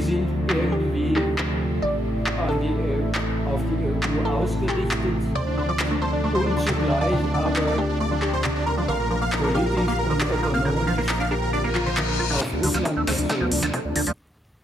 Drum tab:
HH |----------------|----------------|----------------|----------------|
CP |----x-----x-x---|----x-------x---|----x-----x-x---|----x-------x---|
SD |----------------|----------------|----------------|----------------|
BD |----------------|----------------|----------------|----------------|

HH |----------------|----------------|----------------|x-oxx-oxx-oxx-ox|
CP |----x-----x-x---|----x-------x---|----x-----x-x---|----------------|
SD |----------------|----------------|----------------|o--o--o-o--o----|
BD |----------------|----------------|----------------|o---o---o---o---|